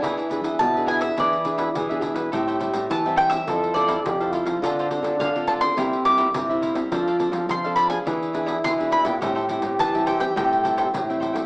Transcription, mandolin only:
\new Staff \with { instrumentName = "Mandolin" } { \time 4/4 \key a \minor \tempo 4 = 105 gis''16 r8. a''8 gis''16 e''16 d''4. r8 | r4 a''8 g''16 e''8. d''4 r8 | r4 f''8 a''16 c'''8. d'''4 r8 | r4 c'''8 b''16 gis''8 r8. c'''8 b''16 g''16~ |
g''16 r8. a''8 g''16 g''16 g''4. r8 | }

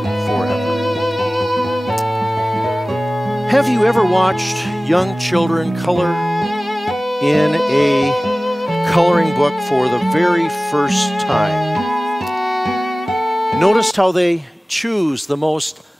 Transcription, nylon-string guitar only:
\new Staff \with { instrumentName = "Nylon-string guitar" } { \time 3/4 \key e \major \tempo 4 = 66 << { <e'' gis''>16 <dis'' fis''>16 <cis'' e''>8 <e'' gis''>16 <fis'' a''>16 <gis'' b''>16 <e'' gis''>16 <cis'' fis''>8 <cis'' e''>16 <b' dis''>16 | <gis' cis''>4 <gis' b'>4. r8 | b'8 gis''8 fis''8 e''8 dis''16 fis''16 e''8 | cis''2~ cis''8 r8 |
dis''8 b''8 a''8 gis''8 fis''8 gis''8 | } \\ { \tuplet 3/2 { gis,8 b8 e'8 b'8 e'8 b8 a,8 a8 <a e'>8 } | \tuplet 3/2 { b,8 gis8 e'8 gis8 e'8 gis8 b,8 fis8 <fis dis'>8 } | e8 <gis b>4 <gis b>4 <gis b>8 | e8 <fis a>4 <fis a>4 <fis a>8 |
dis8 <a b>4 <a b>4 <a b>8 | } >> }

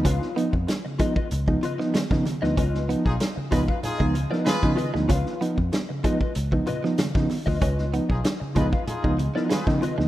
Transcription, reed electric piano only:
\new Staff \with { instrumentName = "Reed electric piano" } { \time 4/4 \key des \mixolydian \tempo 4 = 95 des16 <ces' ees'>16 <f ces' ees'>16 r16 <ces' ees'>16 des16 <f ces' ees'>16 r8 <f ces' ees'>16 des16 <f ces' ees'>16 r16 <f ces' ees'>16 des16 <f ces' ees'>16 | des16 <ces' ees'>16 <f ces' ees'>16 r16 <ces' ees'>16 des16 <f ces' ees'>16 r8 <f ces' ees'>16 des16 <f ces' ees'>16 r16 <f ces' ees'>16 des16 <f ces' ees'>16 | des16 <ces' ees'>16 <f ces' ees'>16 r16 <ces' ees'>16 des16 <f ces' ees'>16 r8 <f ces' ees'>16 des16 <f ces' ees'>16 des16 <f ces' ees'>16 <ces' ees'>16 r16 | des16 <ces' ees'>16 <f ces' ees'>16 r16 <ces' ees'>16 des16 <f ces' ees'>16 r8 <f ces' ees'>16 des16 <f ces' ees'>16 r16 <f ces' ees'>16 des16 <f ces' ees'>16 | }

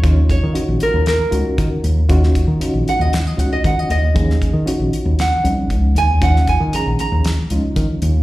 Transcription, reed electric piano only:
\new Staff \with { instrumentName = "Reed electric piano" } { \time 4/4 \key ees \minor \tempo 4 = 116 <f des' ees' f'>8 r8 <des' ees' f' ges'>4 r8 <des' ees' f' ges'>4 r8 | <des' ees' f' ges'>8 r8 <des' ees' f' ges'>4 r8 <des' ees' f' ges'>4 r8 | <f des' ees' aes'>8 r8 <des' ees' f' ges'>4 r8 <f des' ees'>4 r8 | <f des' ees' f'>8 r8 <f des' ees' aes'>4 r8 <f des' ees' f'>4 r8 | }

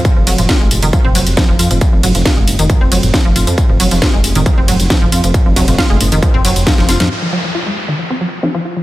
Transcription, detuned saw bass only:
\new Staff \with { instrumentName = "Detuned saw bass" } { \clef bass \time 4/4 \key f \phrygian \tempo 4 = 136 r16 f,,16 f,,16 f,,16 r16 f,,16 f,,16 f,,16 r16 f,,16 f,,16 f,,16 r16 f,,16 f,16 f,,16 | r16 f,,16 f,,16 f,,16 r16 f,,16 ges,,16 f,,16 r16 f,,16 f,,16 f,,16 r16 f,,16 f,,16 f,16 | r16 f,,16 f,,16 f,,16 r16 f,,16 f,,16 f,,16 r16 f,,16 f,,16 f,,16 r16 f,,16 f,16 f,,16 | r16 f,,16 f,,16 f,,16 r16 f,,16 ges,,16 f,,16 r16 f,,16 f,,16 f,,16 r16 f,,16 f,,16 f,16 |
r1 | }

